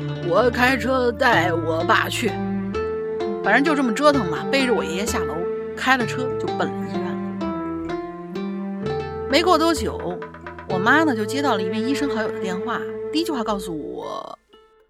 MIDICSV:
0, 0, Header, 1, 6, 480
1, 0, Start_track
1, 0, Tempo, 936914
1, 680, Time_signature, 10, 3, 24, 8
1, 7547, End_track
2, 0, Start_track
2, 0, Title_t, "Ney"
2, 0, Program_c, 0, 77
2, 0, Note_on_c, 0, 62, 74
2, 181, Note_off_c, 0, 62, 0
2, 193, Note_on_c, 0, 62, 61
2, 420, Note_off_c, 0, 62, 0
2, 679, Note_on_c, 0, 64, 65
2, 914, Note_on_c, 0, 65, 75
2, 922, Note_off_c, 0, 64, 0
2, 1150, Note_on_c, 0, 67, 77
2, 1157, Note_off_c, 0, 65, 0
2, 1393, Note_on_c, 0, 69, 91
2, 1401, Note_off_c, 0, 67, 0
2, 1876, Note_off_c, 0, 69, 0
2, 1879, Note_on_c, 0, 69, 72
2, 2103, Note_off_c, 0, 69, 0
2, 2119, Note_on_c, 0, 69, 78
2, 2364, Note_on_c, 0, 70, 88
2, 2372, Note_off_c, 0, 69, 0
2, 2607, Note_on_c, 0, 69, 91
2, 2615, Note_off_c, 0, 70, 0
2, 2946, Note_off_c, 0, 69, 0
2, 3080, Note_on_c, 0, 70, 69
2, 3098, Note_on_c, 0, 69, 75
2, 3103, Note_off_c, 0, 70, 0
2, 3290, Note_off_c, 0, 69, 0
2, 3290, Note_on_c, 0, 69, 57
2, 3315, Note_on_c, 0, 67, 71
2, 3323, Note_off_c, 0, 69, 0
2, 3550, Note_on_c, 0, 65, 76
2, 3558, Note_off_c, 0, 67, 0
2, 3786, Note_on_c, 0, 64, 70
2, 3794, Note_off_c, 0, 65, 0
2, 4030, Note_on_c, 0, 65, 84
2, 4038, Note_off_c, 0, 64, 0
2, 4515, Note_on_c, 0, 69, 73
2, 4522, Note_off_c, 0, 65, 0
2, 4581, Note_off_c, 0, 69, 0
2, 4584, Note_on_c, 0, 69, 66
2, 4622, Note_on_c, 0, 67, 54
2, 4630, Note_off_c, 0, 69, 0
2, 4661, Note_on_c, 0, 69, 79
2, 4669, Note_off_c, 0, 67, 0
2, 5239, Note_off_c, 0, 69, 0
2, 5477, Note_on_c, 0, 70, 82
2, 5502, Note_on_c, 0, 69, 89
2, 5507, Note_off_c, 0, 70, 0
2, 7203, Note_off_c, 0, 69, 0
2, 7547, End_track
3, 0, Start_track
3, 0, Title_t, "Qanun"
3, 0, Program_c, 1, 107
3, 0, Note_on_c, 1, 64, 87
3, 5, Note_on_c, 1, 62, 42
3, 41, Note_off_c, 1, 62, 0
3, 43, Note_on_c, 1, 62, 49
3, 77, Note_off_c, 1, 62, 0
3, 79, Note_on_c, 1, 62, 41
3, 113, Note_off_c, 1, 62, 0
3, 115, Note_on_c, 1, 62, 53
3, 141, Note_off_c, 1, 62, 0
3, 143, Note_on_c, 1, 62, 46
3, 182, Note_off_c, 1, 62, 0
3, 184, Note_on_c, 1, 62, 54
3, 201, Note_off_c, 1, 64, 0
3, 216, Note_off_c, 1, 62, 0
3, 218, Note_on_c, 1, 62, 46
3, 269, Note_off_c, 1, 62, 0
3, 271, Note_on_c, 1, 62, 56
3, 306, Note_off_c, 1, 62, 0
3, 309, Note_on_c, 1, 62, 49
3, 342, Note_off_c, 1, 62, 0
3, 344, Note_on_c, 1, 62, 59
3, 678, Note_on_c, 1, 64, 91
3, 923, Note_on_c, 1, 65, 88
3, 953, Note_off_c, 1, 64, 0
3, 1109, Note_off_c, 1, 62, 0
3, 1169, Note_on_c, 1, 67, 80
3, 1406, Note_on_c, 1, 69, 91
3, 1612, Note_off_c, 1, 65, 0
3, 1641, Note_on_c, 1, 65, 82
3, 1761, Note_off_c, 1, 67, 0
3, 1763, Note_on_c, 1, 67, 76
3, 1872, Note_off_c, 1, 69, 0
3, 1874, Note_on_c, 1, 69, 92
3, 2117, Note_off_c, 1, 69, 0
3, 2120, Note_on_c, 1, 69, 105
3, 2232, Note_off_c, 1, 67, 0
3, 2234, Note_on_c, 1, 67, 82
3, 2330, Note_off_c, 1, 65, 0
3, 2355, Note_on_c, 1, 70, 90
3, 2385, Note_off_c, 1, 69, 0
3, 2600, Note_on_c, 1, 69, 99
3, 2630, Note_off_c, 1, 70, 0
3, 2877, Note_off_c, 1, 67, 0
3, 3072, Note_off_c, 1, 69, 0
3, 3074, Note_on_c, 1, 69, 97
3, 3318, Note_on_c, 1, 67, 96
3, 3557, Note_on_c, 1, 65, 72
3, 3674, Note_off_c, 1, 69, 0
3, 3795, Note_on_c, 1, 64, 75
3, 3826, Note_off_c, 1, 65, 0
3, 3961, Note_off_c, 1, 67, 0
3, 4044, Note_on_c, 1, 65, 81
3, 4075, Note_off_c, 1, 64, 0
3, 4279, Note_on_c, 1, 67, 74
3, 4539, Note_on_c, 1, 69, 83
3, 4556, Note_off_c, 1, 67, 0
3, 4558, Note_on_c, 1, 67, 70
3, 4607, Note_off_c, 1, 69, 0
3, 4609, Note_on_c, 1, 69, 78
3, 4733, Note_off_c, 1, 65, 0
3, 5201, Note_off_c, 1, 67, 0
3, 5229, Note_off_c, 1, 69, 0
3, 5481, Note_on_c, 1, 69, 76
3, 7208, Note_off_c, 1, 69, 0
3, 7547, End_track
4, 0, Start_track
4, 0, Title_t, "Cello section"
4, 0, Program_c, 2, 48
4, 0, Note_on_c, 2, 50, 71
4, 440, Note_off_c, 2, 50, 0
4, 681, Note_on_c, 2, 52, 77
4, 1140, Note_off_c, 2, 52, 0
4, 1156, Note_on_c, 2, 55, 92
4, 1398, Note_off_c, 2, 55, 0
4, 1401, Note_on_c, 2, 57, 80
4, 1640, Note_on_c, 2, 53, 90
4, 1641, Note_off_c, 2, 57, 0
4, 2120, Note_off_c, 2, 53, 0
4, 2126, Note_on_c, 2, 57, 79
4, 2235, Note_off_c, 2, 57, 0
4, 2249, Note_on_c, 2, 55, 83
4, 2605, Note_off_c, 2, 55, 0
4, 2611, Note_on_c, 2, 57, 87
4, 3081, Note_off_c, 2, 57, 0
4, 3087, Note_on_c, 2, 57, 78
4, 3307, Note_off_c, 2, 57, 0
4, 3321, Note_on_c, 2, 55, 94
4, 3801, Note_off_c, 2, 55, 0
4, 3805, Note_on_c, 2, 52, 72
4, 4042, Note_on_c, 2, 53, 78
4, 4043, Note_off_c, 2, 52, 0
4, 4280, Note_on_c, 2, 55, 77
4, 4281, Note_off_c, 2, 53, 0
4, 4520, Note_off_c, 2, 55, 0
4, 4524, Note_on_c, 2, 57, 75
4, 4585, Note_off_c, 2, 57, 0
4, 4591, Note_on_c, 2, 57, 79
4, 5220, Note_off_c, 2, 57, 0
4, 5484, Note_on_c, 2, 57, 97
4, 7210, Note_off_c, 2, 57, 0
4, 7547, End_track
5, 0, Start_track
5, 0, Title_t, "Upright bass"
5, 0, Program_c, 3, 32
5, 0, Note_on_c, 3, 40, 75
5, 181, Note_off_c, 3, 40, 0
5, 198, Note_on_c, 3, 40, 86
5, 659, Note_off_c, 3, 40, 0
5, 681, Note_on_c, 3, 33, 92
5, 1380, Note_off_c, 3, 33, 0
5, 1400, Note_on_c, 3, 40, 97
5, 1621, Note_off_c, 3, 40, 0
5, 2119, Note_on_c, 3, 40, 85
5, 2580, Note_off_c, 3, 40, 0
5, 2595, Note_on_c, 3, 40, 93
5, 3058, Note_off_c, 3, 40, 0
5, 3078, Note_on_c, 3, 33, 86
5, 3779, Note_off_c, 3, 33, 0
5, 3800, Note_on_c, 3, 40, 97
5, 4021, Note_off_c, 3, 40, 0
5, 4520, Note_on_c, 3, 40, 81
5, 4980, Note_off_c, 3, 40, 0
5, 5000, Note_on_c, 3, 40, 84
5, 5460, Note_off_c, 3, 40, 0
5, 5482, Note_on_c, 3, 33, 88
5, 7209, Note_off_c, 3, 33, 0
5, 7547, End_track
6, 0, Start_track
6, 0, Title_t, "Darbuka"
6, 198, Note_on_c, 9, 63, 71
6, 249, Note_off_c, 9, 63, 0
6, 440, Note_on_c, 9, 62, 26
6, 491, Note_off_c, 9, 62, 0
6, 679, Note_on_c, 9, 64, 85
6, 730, Note_off_c, 9, 64, 0
6, 1158, Note_on_c, 9, 62, 26
6, 1210, Note_off_c, 9, 62, 0
6, 1638, Note_on_c, 9, 63, 63
6, 1689, Note_off_c, 9, 63, 0
6, 2113, Note_on_c, 9, 64, 76
6, 2165, Note_off_c, 9, 64, 0
6, 2359, Note_on_c, 9, 63, 64
6, 2410, Note_off_c, 9, 63, 0
6, 2603, Note_on_c, 9, 63, 68
6, 2654, Note_off_c, 9, 63, 0
6, 2841, Note_on_c, 9, 62, 27
6, 2893, Note_off_c, 9, 62, 0
6, 3080, Note_on_c, 9, 64, 74
6, 3132, Note_off_c, 9, 64, 0
6, 3921, Note_on_c, 9, 62, 25
6, 3972, Note_off_c, 9, 62, 0
6, 4042, Note_on_c, 9, 63, 67
6, 4093, Note_off_c, 9, 63, 0
6, 4524, Note_on_c, 9, 64, 78
6, 4575, Note_off_c, 9, 64, 0
6, 4766, Note_on_c, 9, 63, 75
6, 4817, Note_off_c, 9, 63, 0
6, 5002, Note_on_c, 9, 63, 53
6, 5053, Note_off_c, 9, 63, 0
6, 5062, Note_on_c, 9, 62, 64
6, 5114, Note_off_c, 9, 62, 0
6, 5121, Note_on_c, 9, 63, 65
6, 5172, Note_off_c, 9, 63, 0
6, 5177, Note_on_c, 9, 62, 68
6, 5228, Note_off_c, 9, 62, 0
6, 5236, Note_on_c, 9, 63, 80
6, 5287, Note_off_c, 9, 63, 0
6, 5298, Note_on_c, 9, 62, 78
6, 5349, Note_off_c, 9, 62, 0
6, 5361, Note_on_c, 9, 63, 85
6, 5413, Note_off_c, 9, 63, 0
6, 5423, Note_on_c, 9, 62, 87
6, 5474, Note_off_c, 9, 62, 0
6, 5480, Note_on_c, 9, 64, 74
6, 5531, Note_off_c, 9, 64, 0
6, 7547, End_track
0, 0, End_of_file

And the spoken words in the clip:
：“我开车带我爸去。”反正就这么折腾嘛，背着我爷爷下楼，开了车就奔了医院了。没过多久，我妈呢就接到了一位医生好友的电话，第一句话告诉我